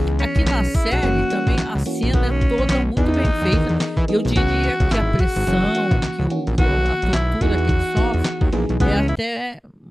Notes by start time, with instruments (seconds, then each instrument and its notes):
Already playing: analog synth bass C#2, fm electric piano E3 B3 C#4 G#4
0.19 tenor saxophone C#4, closed hi-hat
0.36 analog synth bass C#2, kick, closed hi-hat
0.47 analog synth bass B1, tenor saxophone C#4, snare, clap, closed hi-hat
0.75 tenor saxophone E4, kick, closed hi-hat
0.92 analog synth bass B1, tenor saxophone F#4, closed hi-hat
1.02 analog synth bass F#1, fm electric piano E3 A#3 C#4 F#4, closed hi-hat
1.30 fm electric piano E3 A#3 C#4 F#4, closed hi-hat
1.47 analog synth bass A#1, kick, closed hi-hat
1.58 analog synth bass C#2, snare, clap, closed hi-hat
1.75 analog synth bass C#2
1.86 fm electric piano E3 A#3 C#4 F#4, closed hi-hat
2.02 analog synth bass A#1, closed hi-hat
2.13 analog synth bass B1, fm electric piano D#3 A#3 B3 F#4, tenor saxophone B3, kick, closed hi-hat
2.31 tenor saxophone C#4
2.41 kick, closed hi-hat
2.58 analog synth bass A#1, closed hi-hat
2.69 analog synth bass B1, tenor saxophone C#4, snare, clap, closed hi-hat
2.97 analog synth bass E2, fm electric piano E3 B3 D#4 G#4, tenor saxophone D#4, kick, closed hi-hat
3.14 closed hi-hat
3.25 kick, closed hi-hat
3.42 analog synth bass E2
3.52 analog synth bass D#2, fm electric piano E3 B3 D#4 A#4, kick, snare, closed hi-hat
3.69 analog synth bass E2, closed hi-hat
3.80 snare, clap, closed hi-hat
3.97 analog synth bass E3, kick
4.08 fm electric piano E3 B3 D#4 G#4, closed hi-hat
4.25 analog synth bass B1, closed hi-hat
4.36 analog synth bass C#2, fm electric piano E3 B3 C#4 G#4, tenor saxophone F#4, kick, closed hi-hat
4.64 closed hi-hat
4.80 analog synth bass C#2, kick, closed hi-hat
4.91 analog synth bass G#1, tenor saxophone E4, snare, clap, closed hi-hat
5.19 tenor saxophone F#4, kick, closed hi-hat
5.36 analog synth bass G#1, closed hi-hat
5.47 analog synth bass F#1, fm electric piano E3 A#3 C#4 F#4, closed hi-hat
5.75 fm electric piano E3 A#3 C#4 F#4, closed hi-hat
5.91 analog synth bass A#1, kick, closed hi-hat
6.02 analog synth bass C#2, snare, clap, closed hi-hat
6.19 analog synth bass C#2
6.30 fm electric piano E3 A#3 C#4 F#4, closed hi-hat
6.47 analog synth bass A#1, closed hi-hat
6.58 analog synth bass B1, fm electric piano D#3 A#3 B3 F#4, tenor saxophone F#4, kick, closed hi-hat
6.86 closed hi-hat
7.02 analog synth bass A#1, closed hi-hat
7.13 analog synth bass B1, tenor saxophone E4, snare, clap, closed hi-hat
7.41 analog synth bass E2, fm electric piano E3 B3 D#4 G#4, tenor saxophone F#4, kick, closed hi-hat
7.58 closed hi-hat
7.69 kick, closed hi-hat
7.97 fm electric piano E3 B3 D#4 F#4, kick, closed hi-hat
8.05 fm electric piano G#4
8.14 analog synth bass E2, closed hi-hat
8.24 snare, clap, closed hi-hat
8.41 analog synth bass D#2, kick
8.52 analog synth bass A#1, fm electric piano E3 B3 D#4 G#4, closed hi-hat
8.69 analog synth bass B1, closed hi-hat
8.80 analog synth bass C#2, fm electric piano E3 B3 C#4 G#4, tenor saxophone B3, kick, closed hi-hat
8.98 tenor saxophone C#4
9.08 tenor saxophone E4, closed hi-hat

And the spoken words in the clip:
Aqui na série também a cena é toda muito bem feita. Eu diria que a pressão, que, o, que o, a tortura que ele sofre é até